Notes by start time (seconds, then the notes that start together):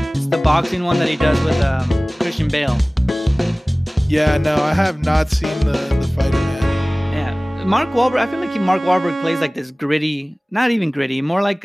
Already playing: E4
0.03 closed hi-hat
0.14 C#3, closed hi-hat
0.32 C#4 F4 B4 E5, closed hi-hat
0.44 C#3, kick, snare
0.63 snare
0.74 muted picked electric bass stroke
0.91 C#3 C#4 F4 B4 E5, snare
1.04 snare
1.20 C#2 C#4 F4 B4 E5
1.33 E1, snare
1.50 F1 C#4 F4 B4 E5, snare
1.62 F#1, kick, closed hi-hat
1.79 snare, closed hi-hat
1.90 A3 E4 G#4 C#5, kick, closed hi-hat
2.08 snare, closed hi-hat
2.21 snare
2.38 A1, closed hi-hat
2.50 closed hi-hat
2.68 C#2, snare, closed hi-hat
2.79 kick, closed hi-hat
2.97 B1, kick, closed hi-hat
3.08 A3 E4 G#4 C#5, open hi-hat
3.26 C#2, kick, snare, closed hi-hat
3.38 A1, snare
3.56 closed hi-hat
3.67 F1, closed hi-hat
3.86 snare, closed hi-hat
3.97 F#1, kick, closed hi-hat
4.15 snare, closed hi-hat
4.27 F#1 A3 E4 G#4 C#5, kick, closed hi-hat
4.44 snare, closed hi-hat
4.56 muted picked electric bass stroke, snare
4.73 F#2, closed hi-hat
4.85 closed hi-hat
5.02 E2, closed hi-hat
5.15 kick, closed hi-hat
5.32 kick, closed hi-hat
5.44 A3 E4 G#4 D#5, muted picked electric bass stroke, snare, open hi-hat
5.61 C#2, kick, closed hi-hat
5.74 snare
5.91 B1 A3 E4 G#4 C#5, kick, closed hi-hat
6.02 E1, closed hi-hat
6.20 F1 A3 E4 G#4 C#5, kick, closed hi-hat
6.31 F#1 A3 C#4 E4 G#4, kick, snare
6.36 C#5
6.60 F#1 A3 C#4 E4 G#4, kick, crash
6.65 C#5